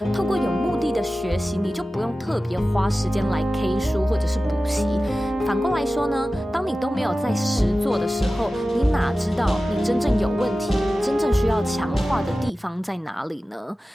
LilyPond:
<<
  \new Staff \with { instrumentName = "French horn" } { \time 4/4 \key bes \mixolydian \tempo 4 = 96 c'4 bes8 aes4. r4 | r8 c'4. ees'4 d'4 | c'4 bes4 aes8 c'8 d'8 c'8 | aes4 r8 bes4 aes8 ees'8 f'8 |
ees'4 g'8 aes'4 c'8 d'8 c'8 | }
  \new Staff \with { instrumentName = "Steel-string acoustic guitar" } { \clef bass \time 4/4 \key bes \mixolydian << { <aes f'>8 f'2 ees'4. | aes8 aes'2 c'4 aes8 | c'8 aes'2.~ aes'8 | aes8 f'2 ees'4 aes8 |
aes8 f'2.~ f'8 | } \\ { bes,4 ees4 f,4 c8 bes,8 | aes,4 f4 aes,4 f4 | aes,4 ees4 aes,4 g,8 aes,8 | bes,4 ees4 f,4 ees4 |
bes,4 ees4 f,4 c8 bes,8 | } >> }
  \new Staff \with { instrumentName = "Upright bass" } { \clef bass \time 4/4 \key bes \mixolydian bes,,2 f,2 | aes,,2 c,2 | aes,,2 ees,2 | bes,,2 f,2 |
bes,,2 f,2 | }
  \new DrumStaff \with { instrumentName = "Drums" } \drummode { \time 4/4 r4 r4 r4 r4 | r4 r4 r4 r4 | r4 r4 r4 r4 | <bd sn>8 sn8 <bd sn>16 sn16 sn16 sn16 <bd sn>16 sn16 sn16 sn16 <bd sn>8 sn8 |
<bd sn>8 sn8 <bd sn>16 sn16 sn8 <bd sn>16 sn16 sn8 <bd sn>8 sn8 | }
>>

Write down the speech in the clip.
透过有目的的学习，你就不用特别花时间来 K 书或者是补习。反过来说呢，当你都没有在实做的时候，你哪知道你真正有问题、真正需要强化的地方在哪里呢？